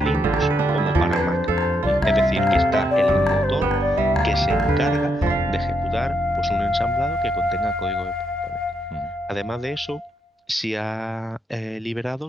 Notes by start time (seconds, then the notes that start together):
Already playing: D2 B4 C5 D5 E5
0.06 A4
0.15 G4
0.24 A1 D3 F4
0.33 G4, calabash click
0.42 D3 A4, calabash thump
0.50 B4, calabash click
0.59 D4 G4
0.69 F4
0.78 E4
0.86 D4
0.95 F2 F3 D5, calabash thump
1.13 B4 C5, calabash click
1.32 C5
1.48 F2 A4 C5 F5, calabash thump
1.58 calabash click
1.83 C2 F4 D5
2.02 C2 E5, calabash thump, calabash click
2.19 F4
2.36 G2 C3 F5
2.47 calabash click
2.55 C3 A4, calabash thump
2.65 calabash click
2.73 C4 E5
2.82 calabash click
2.91 D5
3.08 G1 G2, calabash thump
3.18 calabash click
3.26 D5, calabash click
3.36 calabash click
3.43 C5
3.61 G1 B3 B4 G5, calabash thump
3.71 calabash click
3.80 D5, calabash click
3.98 C2 G3 E5
4.15 D2 F5, calabash thump, calabash click
4.25 calabash click
4.33 G4
4.50 A1 D3
4.60 calabash click
4.68 D3 B4, calabash thump
4.78 calabash click
4.86 D4, calabash click
4.95 calabash click
5.21 F1 F3 F5, calabash thump
5.26 F4 F5